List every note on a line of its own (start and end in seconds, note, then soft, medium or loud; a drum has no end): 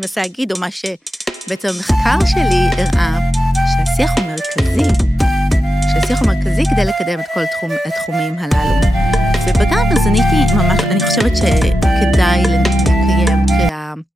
0.03 closed hi-hat medium
0.24 closed hi-hat medium
0.55 closed hi-hat medium
0.86 closed hi-hat medium
1.07 closed hi-hat medium
1.14 closed hi-hat medium
1.20 closed hi-hat medium
1.27 snare loud
1.27 closed hi-hat medium
1.34 closed hi-hat medium
1.41 closed hi-hat medium
1.48 closed hi-hat medium
1.68 open hi-hat medium
1.89 2.12 F1 loud
1.89 2.18 A5 loud
1.89 kick loud
1.89 closed hi-hat medium
2.10 2.20 C2 loud
2.20 2.90 F1 loud
2.20 2.29 F5 medium
2.20 kick loud
2.20 closed hi-hat medium
2.31 2.89 G5 medium
2.51 closed hi-hat medium
2.72 snare loud
2.72 closed hi-hat soft
2.79 closed hi-hat medium
2.86 closed hi-hat medium
2.93 3.87 F1 loud
2.93 3.09 F5 medium
2.93 kick medium
2.93 closed hi-hat medium
3.13 3.29 F5 medium
3.34 3.50 A5 medium
3.34 closed hi-hat medium
3.55 3.84 G5 loud
3.55 closed hi-hat medium
3.86 4.15 E1 loud
3.86 3.94 F5 medium
3.86 closed hi-hat medium
3.96 4.35 F5 medium
4.17 snare medium
4.17 closed hi-hat medium
4.38 4.54 D5 medium
4.38 closed hi-hat medium
4.45 closed hi-hat medium
4.51 closed hi-hat soft
4.58 4.78 F2 loud
4.58 4.74 E5 medium
4.58 kick medium
4.58 snare loud
4.58 closed hi-hat medium
4.79 4.89 F2 loud
4.79 4.95 F5 medium
4.79 closed hi-hat soft
4.84 closed hi-hat medium
4.89 4.99 F1 loud
4.89 kick medium
4.89 closed hi-hat medium
4.94 closed hi-hat medium
4.99 5.20 F1 loud
4.99 kick medium
4.99 closed hi-hat medium
5.20 5.50 G1 loud
5.20 5.50 G5 loud
5.20 kick loud
5.20 closed hi-hat medium
5.51 6.21 G1 loud
5.51 5.59 E5 medium
5.51 kick loud
5.51 closed hi-hat medium
5.62 6.20 F5 medium
5.82 closed hi-hat medium
6.03 snare loud
6.03 closed hi-hat medium
6.10 closed hi-hat medium
6.17 closed hi-hat medium
6.24 6.67 G1 loud
6.24 6.40 E5 medium
6.24 kick medium
6.24 closed hi-hat medium
6.44 6.61 E5 medium
6.65 6.85 F1 loud
6.65 6.81 G5 medium
6.65 closed hi-hat medium
6.86 7.15 F5 medium
7.17 7.25 E5 medium
7.27 7.66 E5 medium
7.69 7.85 D5 medium
7.89 8.06 E5 medium
8.10 8.26 F5 medium
8.51 8.74 D1 loud
8.51 11.79 D3 medium
8.51 11.79 F3 medium
8.51 11.79 A3 medium
8.51 11.79 F4 medium
8.51 8.90 D5 loud
8.51 8.81 A5 medium
8.51 kick loud
8.51 closed hi-hat medium
8.51 impact medium
8.72 8.82 A1 loud
8.82 9.52 D1 loud
8.82 8.90 F5 medium
8.82 kick loud
8.82 closed hi-hat medium
8.92 9.12 F5 medium
8.92 9.51 G5 medium
9.13 9.33 E5 medium
9.13 cross-stick loud
9.13 closed hi-hat medium
9.34 9.54 F5 medium
9.34 snare loud
9.34 closed hi-hat soft
9.41 closed hi-hat medium
9.48 closed hi-hat medium
9.55 10.49 D1 loud
9.55 9.71 F5 medium
9.55 10.13 G5 medium
9.55 kick medium
9.55 closed hi-hat medium
9.76 9.92 F5 medium
9.96 10.12 A5 medium
9.96 cross-stick loud
9.96 closed hi-hat medium
10.17 10.56 F5 loud
10.17 10.46 G5 loud
10.17 closed hi-hat medium
10.48 10.77 C1 loud
10.48 10.56 F5 medium
10.48 closed hi-hat medium
10.58 10.78 E5 medium
10.58 10.97 F5 medium
10.79 10.99 D5 medium
10.79 cross-stick medium
10.79 snare medium
10.79 closed hi-hat medium
11.00 11.16 D5 medium
11.00 11.19 F5 medium
11.00 closed hi-hat medium
11.07 closed hi-hat medium
11.13 closed hi-hat soft
11.20 11.40 D2 loud
11.20 11.79 E5 medium
11.20 11.37 E5 medium
11.20 kick medium
11.20 snare loud
11.20 closed hi-hat medium
11.41 11.51 D2 loud
11.41 11.57 F5 medium
11.41 closed hi-hat soft
11.46 closed hi-hat medium
11.51 11.61 D1 loud
11.51 kick medium
11.51 closed hi-hat medium
11.57 closed hi-hat medium
11.61 11.82 D1 loud
11.61 kick loud
11.61 cross-stick loud
11.61 closed hi-hat medium
11.82 12.12 C2 loud
11.82 13.69 C3 medium
11.82 13.69 E3 medium
11.82 13.69 G3 medium
11.82 13.69 D4 medium
11.82 12.21 D5 loud
11.82 12.12 G5 loud
11.82 kick loud
11.82 closed hi-hat medium
12.13 12.83 C2 loud
12.13 12.22 E5 medium
12.13 kick loud
12.13 closed hi-hat medium
12.23 12.82 F5 medium
12.23 12.43 G5 medium
12.44 12.64 F5 medium
12.44 cross-stick loud
12.44 closed hi-hat medium
12.65 12.85 G5 medium
12.65 snare loud
12.65 closed hi-hat soft
12.72 closed hi-hat medium
12.79 closed hi-hat medium
12.86 13.60 C2 loud
12.86 13.02 E5 medium
12.86 13.20 A5 medium
12.86 kick medium
12.86 closed hi-hat medium
13.06 13.23 E5 medium
13.27 13.43 G5 medium
13.27 cross-stick loud
13.27 closed hi-hat medium
13.48 13.69 F5 loud
13.48 13.69 G5 loud
13.48 closed hi-hat medium
13.58 13.69 A#1 loud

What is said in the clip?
מנסה להגיד, או מה שבעצם המחקר שלי הראה, שהשיח הוא מרכזי. שהשיח הוא מרכזי כדי לקדם את כל התחום, התחומים הללו. ובגן אז אני הייתי ממש, אני חושבת שכדאי לקיים קריאה